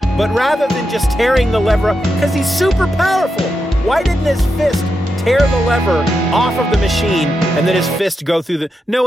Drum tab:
CC |----------------|----------------|x-x-x-x-x-x-x-x-|
RD |x-x-x-x-x-x-x-x-|x-x-x-x-x-x-x-x-|----------------|
SD |----o-------oo--|----o------oo---|----o-------o---|
BD |o-----o-o-o-----|o-----o-o-o-----|o-------o-------|